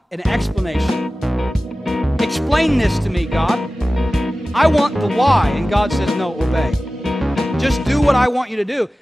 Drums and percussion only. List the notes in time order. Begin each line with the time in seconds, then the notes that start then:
0.25 kick, closed hi-hat
0.57 kick, closed hi-hat
0.89 snare, clap, closed hi-hat
1.21 closed hi-hat
1.55 kick, closed hi-hat
1.87 closed hi-hat
2.19 snare, clap, closed hi-hat
2.52 kick, open hi-hat
2.84 kick, closed hi-hat
3.16 kick, closed hi-hat
3.49 snare, clap, closed hi-hat
3.80 closed hi-hat
4.13 kick, closed hi-hat
4.46 closed hi-hat
4.78 snare, clap, closed hi-hat
5.11 open hi-hat
5.43 kick, closed hi-hat
5.76 kick, closed hi-hat
6.08 snare, clap, closed hi-hat
6.41 closed hi-hat
6.57 closed hi-hat
6.73 kick, closed hi-hat
7.05 closed hi-hat
7.38 snare, clap, closed hi-hat
7.70 kick, open hi-hat
8.02 kick, closed hi-hat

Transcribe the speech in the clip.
An explanation. Explain this to me, God. I want the why. And God says, No, obey. Just do what I want you to do.